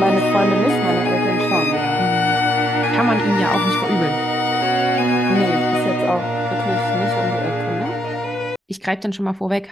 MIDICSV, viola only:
0, 0, Header, 1, 2, 480
1, 0, Start_track
1, 0, Tempo, 712589
1, 1188, Time_signature, 3, 2, 24, 8
1, 3112, Tempo, 776197
1, 4072, Tempo, 825309
1, 5459, End_track
2, 0, Start_track
2, 0, Title_t, "Viola"
2, 0, Program_c, 0, 41
2, 0, Note_on_c, 0, 63, 75
2, 681, Note_off_c, 0, 63, 0
2, 708, Note_on_c, 0, 63, 74
2, 1187, Note_on_c, 0, 62, 68
2, 1198, Note_off_c, 0, 63, 0
2, 1420, Note_off_c, 0, 62, 0
2, 1424, Note_on_c, 0, 62, 80
2, 2602, Note_off_c, 0, 62, 0
2, 2623, Note_on_c, 0, 63, 65
2, 3106, Note_on_c, 0, 61, 72
2, 3116, Note_off_c, 0, 63, 0
2, 3343, Note_on_c, 0, 59, 77
2, 3352, Note_off_c, 0, 61, 0
2, 3580, Note_on_c, 0, 63, 64
2, 3589, Note_off_c, 0, 59, 0
2, 4066, Note_off_c, 0, 63, 0
2, 4069, Note_on_c, 0, 62, 64
2, 5362, Note_off_c, 0, 62, 0
2, 5459, End_track
0, 0, End_of_file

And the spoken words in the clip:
Meine Freunde nicht, meine Eltern schon, ja. Mhm. Kann man ihnen ja auch nicht verübeln. Nee, ist jetzt auch wirklich nicht um die Ecke, ne? Ich greife dann schon mal vorweg.